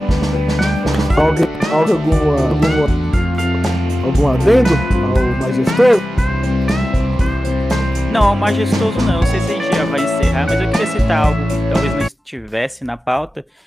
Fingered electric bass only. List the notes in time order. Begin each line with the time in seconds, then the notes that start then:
0.09 D2
0.85 C#2
1.10 D2
2.12 D2
2.88 E2
3.14 F2
4.15 C2
4.91 G2
5.16 C2
6.18 C2
6.94 C2
7.19 C2
8.21 G2
8.96 A1
9.22 A1
10.23 E2
10.49 A1
10.99 A2
11.24 A1
12.00 A1